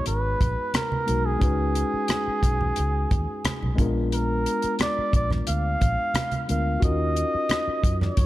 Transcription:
0.00 1.02 G#3 medium
0.00 1.05 B3 soft
0.00 1.04 D#4 soft
0.00 1.05 F#4 medium
0.00 1.05 G#4 medium
0.06 0.34 G#1 medium
0.06 0.76 B4 medium
0.06 closed hi-hat medium
0.06 muted conga soft
0.41 0.54 A#1 medium
0.41 kick medium
0.41 closed hi-hat medium
0.41 muted conga soft
0.41 low conga medium
0.74 1.27 A#4 medium
0.74 cross-stick loud
0.74 closed hi-hat medium
0.74 high conga soft
0.92 high conga medium
1.06 1.35 B1 medium
1.06 1.37 G#3 soft
1.06 1.41 B3 soft
1.06 1.40 D#4 soft
1.06 1.41 F#4 soft
1.06 1.42 A#4 soft
1.06 closed hi-hat medium
1.26 3.79 G#4 medium
1.39 1.82 C#2 medium
1.39 3.73 G#3 medium
1.39 3.73 C#4 medium
1.39 3.74 D#4 soft
1.39 3.75 F#4 medium
1.39 kick medium
1.39 closed hi-hat medium
1.44 3.75 B4 medium
1.75 closed hi-hat medium
1.94 muted fingered electric bass stroke soft
2.08 cross-stick loud
2.08 closed hi-hat medium
2.08 high conga medium
2.28 muted fingered electric bass stroke soft
2.43 2.70 B1 medium
2.43 kick medium
2.43 closed hi-hat medium
2.43 muted conga soft
2.61 low conga medium
2.76 3.05 C#2 medium
2.76 closed hi-hat medium
2.76 muted conga soft
3.11 3.25 D#2 medium
3.11 kick medium
3.11 closed hi-hat medium
3.11 muted conga soft
3.11 low conga medium
3.45 muted fingered electric bass stroke soft
3.45 cross-stick loud
3.45 closed hi-hat medium
3.45 high conga medium
3.63 3.76 B1 medium
3.63 high conga medium
3.75 4.45 A#1 medium
3.75 6.43 G#3 medium
3.75 6.44 B3 medium
3.75 6.44 D4 medium
3.75 kick medium
3.75 closed hi-hat medium
3.79 6.45 F4 medium
3.79 6.46 A#4 medium
4.12 4.76 A#4 medium
4.12 closed hi-hat medium
4.46 closed hi-hat medium
4.62 muted fingered electric bass stroke soft
4.62 closed hi-hat soft
4.79 5.12 D5 medium
4.79 cross-stick loud
4.79 closed hi-hat medium
4.79 high conga medium
4.98 muted fingered electric bass stroke soft
5.13 5.40 A#1 medium
5.13 5.31 D5 medium
5.13 kick medium
5.13 closed hi-hat medium
5.13 muted conga soft
5.30 cross-stick soft
5.30 low conga medium
5.47 5.75 D2 medium
5.47 6.45 F5 loud
5.47 closed hi-hat medium
5.47 muted conga soft
5.81 5.95 A#1 medium
5.81 kick medium
5.81 closed hi-hat medium
5.81 muted conga soft
5.81 low conga medium
6.14 cross-stick loud
6.14 closed hi-hat medium
6.14 high conga medium
6.32 closed hi-hat soft
6.32 high conga medium
6.48 6.76 D2 medium
6.48 6.82 G#3 soft
6.48 6.82 B3 soft
6.48 6.83 D4 soft
6.48 6.83 F4 soft
6.48 6.83 A#4 soft
6.48 6.81 F5 medium
6.48 closed hi-hat medium
6.80 7.23 D#2 medium
6.80 8.25 C#4 medium
6.80 8.25 D#4 soft
6.80 8.25 F4 soft
6.80 8.25 F#4 medium
6.80 7.97 D#5 loud
6.80 kick medium
6.80 closed hi-hat medium
6.85 8.25 A#4 medium
7.16 closed hi-hat medium
7.35 muted fingered electric bass stroke soft
7.49 cross-stick medium
7.49 closed hi-hat medium
7.49 high conga medium
7.68 muted fingered electric bass stroke soft
7.84 8.11 F#2 medium
7.84 kick medium
7.84 closed hi-hat medium
7.84 muted conga soft
8.01 8.25 C#5 medium
8.01 cross-stick soft
8.01 low conga medium
8.17 8.25 F2 medium
8.17 kick medium
8.17 closed hi-hat medium
8.17 muted conga soft

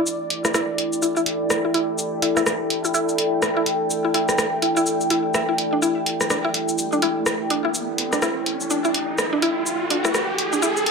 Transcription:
0.00 10.90 E4 medium
0.00 10.90 A4 medium
0.00 10.90 D5 medium
0.00 10.90 G5 medium
0.06 0.39 E1 loud
0.06 shaker medium
0.30 closed hi-hat medium
0.45 0.52 E1 loud
0.45 0.47 E4 medium
0.45 cross-stick medium
0.45 shaker soft
0.54 0.61 E4 loud
0.54 cross-stick medium
0.54 shaker medium
0.78 closed hi-hat medium
0.93 1.00 E1 medium
0.93 shaker soft
1.02 1.06 E4 medium
1.02 shaker medium
1.17 1.21 E4 loud
1.17 shaker soft
1.26 closed hi-hat medium
1.41 1.48 D1 medium
1.50 cross-stick medium
1.50 shaker medium
1.65 1.72 D1 medium
1.65 1.67 E4 medium
1.74 1.85 E1 medium
1.74 1.81 E4 loud
1.74 closed hi-hat medium
1.88 1.96 E1 medium
1.98 2.31 E1 loud
1.98 shaker medium
2.22 2.26 E4 medium
2.22 closed hi-hat loud
2.37 2.41 E4 loud
2.37 cross-stick medium
2.37 shaker soft
2.46 cross-stick medium
2.46 shaker medium
2.70 closed hi-hat loud
2.85 2.92 E1 medium
2.85 2.87 E4 medium
2.85 shaker soft
2.94 3.01 E4 loud
2.94 shaker medium
3.09 shaker soft
3.18 closed hi-hat loud
3.33 3.40 D1 medium
3.42 3.46 E4 medium
3.42 cross-stick medium
3.42 shaker medium
3.57 3.64 D1 medium
3.57 3.61 E4 loud
3.66 3.77 E1 medium
3.66 closed hi-hat medium
3.81 3.88 E1 medium
3.90 4.23 E1 loud
3.90 shaker medium
4.05 4.07 E4 medium
4.14 4.21 E4 loud
4.14 closed hi-hat loud
4.29 cross-stick medium
4.29 shaker soft
4.38 cross-stick medium
4.38 shaker medium
4.62 4.66 E4 medium
4.62 closed hi-hat medium
4.77 4.84 E1 medium
4.77 4.81 E4 loud
4.77 shaker soft
4.86 shaker medium
5.01 shaker soft
5.10 5.17 E4 medium
5.10 closed hi-hat medium
5.34 5.44 E5 medium
5.34 cross-stick medium
5.34 shaker medium
5.48 5.78 B1 medium
5.48 5.53 E4 medium
5.58 closed hi-hat medium
5.73 5.77 D4 medium
5.82 6.15 E1 loud
5.82 5.89 E4 loud
5.82 riser medium
5.82 shaker medium
6.06 closed hi-hat medium
6.21 cross-stick medium
6.21 shaker soft
6.30 6.37 D4 medium
6.30 cross-stick medium
6.30 shaker medium
6.45 6.49 E4 loud
6.54 closed hi-hat medium
6.68 6.76 E1 medium
6.68 shaker soft
6.78 shaker medium
6.93 6.97 D4 medium
6.93 shaker soft
7.02 7.09 E4 loud
7.02 closed hi-hat medium
7.17 7.24 D1 medium
7.26 cross-stick medium
7.26 shaker medium
7.40 7.48 D1 loud
7.50 7.61 E1 medium
7.50 7.57 D4 medium
7.50 closed hi-hat medium
7.65 7.72 E1 medium
7.65 7.69 E4 loud
7.74 shaker medium
7.98 closed hi-hat medium
8.13 8.17 D4 medium
8.13 cross-stick medium
8.13 shaker soft
8.22 8.29 E4 loud
8.22 cross-stick medium
8.22 shaker medium
8.46 closed hi-hat medium
8.61 shaker soft
8.70 8.77 D4 medium
8.70 shaker medium
8.85 8.89 E4 loud
8.85 shaker soft
8.94 closed hi-hat medium
9.18 cross-stick medium
9.18 shaker medium
9.33 9.37 D4 medium
9.42 9.49 E4 loud
9.42 closed hi-hat medium
9.66 shaker medium
9.90 9.97 D4 medium
9.90 closed hi-hat medium
10.05 10.09 E4 loud
10.05 cross-stick medium
10.05 shaker soft
10.14 cross-stick medium
10.14 shaker medium
10.38 closed hi-hat medium
10.53 10.57 D4 medium
10.53 shaker soft
10.62 10.69 E4 loud
10.62 shaker medium
10.77 shaker soft
10.86 closed hi-hat medium

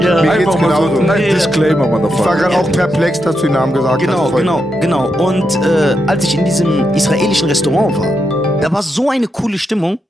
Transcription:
0.00 3.20 C2 medium
0.00 0.58 D3 medium
0.00 0.17 E3 medium
0.00 0.52 G3 medium
0.00 1.54 A3 medium
0.00 0.31 B3 medium
0.04 0.23 B4 medium
0.04 0.23 D5 medium
0.04 0.23 E6 medium
0.18 1.00 E3 medium
0.18 0.37 A4 loud
0.18 0.37 E5 medium
0.18 0.36 G5 loud
0.32 1.96 B3 medium
0.32 0.50 G5 medium
0.46 0.64 D5 medium
0.46 0.64 D5 loud
0.46 0.64 B5 medium
0.59 1.13 D3 medium
0.59 0.78 E4 medium
0.59 0.78 A4 medium
0.59 0.78 A5 loud
0.74 0.92 G4 medium
0.74 0.92 D5 medium
0.87 1.05 G4 medium
0.87 1.05 B4 loud
0.87 1.05 G5 medium
1.01 1.82 E3 medium
1.01 1.19 A4 loud
1.01 1.19 A4 medium
1.15 2.24 D3 medium
1.15 1.33 B4 medium
1.15 1.33 D5 medium
1.28 1.47 A4 medium
1.28 1.47 D5 medium
1.28 1.47 A5 medium
1.42 1.60 A4 loud
1.42 1.60 E5 medium
1.42 1.61 E5 medium
1.56 3.20 A3 medium
1.56 1.74 E4 medium
1.56 1.74 G4 medium
1.70 1.88 B4 medium
1.70 1.88 D5 medium
1.70 1.88 E6 medium
1.83 2.65 E3 medium
1.83 2.02 A4 loud
1.83 2.02 E5 medium
1.83 2.02 G5 medium
1.97 5.88 B3 medium
1.97 2.16 B4 medium
1.97 2.15 G5 medium
2.11 2.29 D5 medium
2.11 2.29 B5 medium
2.25 2.80 D3 medium
2.25 2.43 E4 medium
2.25 2.43 A4 medium
2.25 2.43 A5 medium
2.38 2.57 G4 medium
2.38 2.57 D5 medium
2.52 2.71 G4 medium
2.52 2.70 B4 medium
2.52 2.70 G5 medium
2.66 3.37 E3 medium
2.66 2.84 A4 medium
2.79 3.38 D3 medium
2.79 2.98 B4 medium
2.79 2.98 D5 medium
2.93 3.12 A4 medium
2.93 3.12 D5 medium
2.93 3.12 A5 medium
3.07 3.26 A4 medium
3.07 3.25 E5 medium
3.07 3.26 E5 medium
3.21 3.38 A3 medium
3.21 3.39 E4 medium
3.21 3.39 G4 medium
3.35 8.67 C2 medium
3.35 3.53 A4 medium
3.35 3.53 C5 medium
3.35 3.53 D6 medium
3.49 4.31 D3 medium
3.49 3.67 G4 medium
3.49 3.67 D5 medium
3.49 3.67 G5 medium
3.62 5.27 A3 medium
3.62 3.81 A4 medium
3.62 3.80 E5 medium
3.76 3.95 B4 medium
3.76 3.94 C5 medium
3.76 3.94 B5 medium
3.90 4.44 C3 medium
3.90 4.08 D4 medium
3.90 4.08 A4 medium
3.90 4.08 A5 medium
4.03 4.22 G4 medium
4.03 4.22 B4 medium
4.17 4.36 E4 medium
4.17 4.36 B4 medium
4.17 4.35 G5 medium
4.31 5.13 D3 medium
4.31 4.50 G4 medium
4.31 4.49 A4 medium
4.45 5.54 C3 medium
4.45 4.63 A4 medium
4.45 4.63 C5 medium
4.58 4.77 A4 medium
4.58 4.77 B4 medium
4.58 4.77 A5 medium
4.72 4.91 G4 medium
4.72 4.91 D5 medium
4.72 4.91 E5 medium
4.86 6.50 G3 medium
4.86 5.05 D4 medium
4.86 5.05 G4 medium
5.00 5.18 A4 medium
5.00 5.18 C5 medium
5.00 5.18 D6 medium
5.14 5.95 D3 medium
5.14 5.32 G4 medium
5.14 5.32 D5 medium
5.14 5.32 G5 medium
5.27 6.92 A3 medium
5.27 5.46 A4 medium
5.27 5.46 E5 medium
5.41 5.60 B4 medium
5.41 5.60 C5 medium
5.41 5.59 B5 medium
5.55 6.09 C3 medium
5.55 5.73 D4 medium
5.55 5.73 A4 medium
5.55 5.73 A5 medium
5.69 5.87 G4 medium
5.69 5.87 B4 medium
5.82 6.01 E4 medium
5.82 6.01 B4 medium
5.82 6.01 G5 medium
5.96 6.78 D3 medium
5.96 6.15 G4 medium
5.96 6.15 A4 medium
6.10 7.19 C3 medium
6.10 6.28 A4 medium
6.10 6.28 C5 medium
6.24 6.42 A4 medium
6.24 6.42 B4 medium
6.24 6.42 A5 medium
6.38 6.56 G4 medium
6.38 6.56 D5 medium
6.38 6.56 E5 medium
6.51 8.16 G3 medium
6.51 6.70 D4 medium
6.51 6.70 G4 medium
6.65 6.83 A4 medium
6.65 6.83 C5 medium
6.65 6.83 D6 medium
6.79 7.60 D3 medium
6.79 6.97 G4 loud
6.79 6.97 D5 medium
6.79 6.97 G5 medium
6.93 8.57 A3 medium
6.93 7.11 A4 medium
6.93 7.11 E5 medium
7.07 7.25 B4 medium
7.07 7.25 C5 medium
7.07 7.25 B5 medium
7.20 7.74 C3 medium
7.20 7.38 D4 medium
7.20 7.39 A4 medium
7.20 7.38 A5 medium
7.34 7.52 G4 medium
7.34 7.52 B4 medium
7.48 7.66 E4 medium
7.48 7.66 B4 medium
7.62 8.43 D3 medium
7.62 7.80 G4 loud
7.62 7.80 A4 medium
7.75 8.67 C3 medium
7.75 7.94 A4 medium
7.75 7.94 C5 medium
7.89 8.08 A4 loud
7.89 8.07 B4 medium
7.89 8.07 A5 medium
8.03 8.21 G4 loud
8.03 8.21 D5 medium
8.03 8.21 E5 medium
8.17 8.67 G3 medium
8.17 8.35 D4 medium
8.17 8.35 G4 medium
8.31 8.49 A4 medium
8.31 8.49 C5 medium
8.31 8.49 D6 medium
8.44 8.67 D3 medium
8.44 8.62 G4 loud
8.44 8.63 D5 medium
8.44 8.62 G5 medium
8.58 8.67 A3 medium
8.58 8.67 A4 medium
8.58 8.67 E5 medium

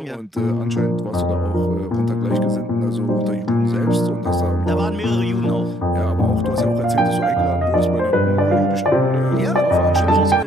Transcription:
0.36 0.69 A#2 medium
0.76 0.97 F3 soft
0.76 0.97 D4 soft
0.76 0.97 A#4 soft
1.13 1.46 F2 medium
1.54 1.75 F3 soft
1.54 1.75 D4 soft
1.54 1.75 A#4 soft
1.91 2.24 A#2 medium
2.30 2.52 G3 soft
2.30 2.52 D#4 soft
2.30 2.52 C5 soft
2.69 3.02 A#2 medium
3.08 3.30 G3 soft
3.08 3.30 D#4 soft
3.08 3.30 C5 soft
3.48 3.80 A#2 medium
3.87 4.08 F3 soft
3.87 4.08 D4 soft
3.87 4.08 A#4 soft
4.25 4.58 F2 medium
4.65 4.86 F3 soft
4.65 4.87 D4 soft
4.65 4.87 A#4 soft
5.04 5.36 A#2 medium
5.43 5.64 F3 soft
5.43 5.65 D4 soft
5.43 5.65 A#4 soft
5.81 6.14 F2 medium
6.19 6.50 A1 soft
6.19 6.50 A2 medium
6.44 6.58 C5 medium
6.58 6.91 A#2 medium
6.58 6.83 D5 medium
6.84 6.97 F5 medium
6.98 7.19 F3 soft
6.98 7.19 D4 soft
6.98 7.20 A#4 soft
6.98 7.23 G5 medium
7.22 7.61 F5 medium
7.36 7.69 F2 soft
7.61 7.75 D#5 medium
7.74 7.96 F3 soft
7.74 7.96 D4 soft
7.74 7.97 A#4 soft
7.74 8.00 D5 medium
7.99 8.13 C5 medium
8.13 8.46 G2 medium
8.13 8.39 B4 medium
8.38 8.52 D5 medium
8.51 8.73 G3 soft
8.51 8.74 D4 soft
8.51 8.74 B4 soft
8.51 8.84 F5 medium
8.86 8.92 D5 medium
8.92 9.25 C3 medium
8.92 9.30 C5 medium
9.32 9.53 G3 soft
9.32 9.53 E4 soft
9.32 9.53 A#4 soft
9.56 9.69 D5 medium
9.70 10.03 F2 medium
9.70 9.95 D#5 medium
9.96 10.09 G5 medium
10.08 10.30 G3 soft
10.08 10.30 D4 soft
10.08 10.30 A4 soft
10.08 10.34 A5 medium
10.32 10.43 G5 medium

